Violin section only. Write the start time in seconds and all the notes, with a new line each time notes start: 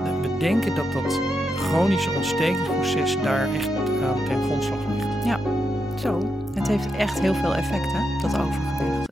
Already playing: F#5
0.50 A#5
1.05 C6
1.33 C#6
1.48 C6
1.60 A#5
2.69 F#5
3.22 D#5
3.76 F#5
4.16 A#5
4.30 G#5
4.87 G#5
5.46 F#5
6.59 F5
6.75 F#5
6.87 G#5
7.02 A#5
7.15 G#5
7.71 A#5
8.26 G#5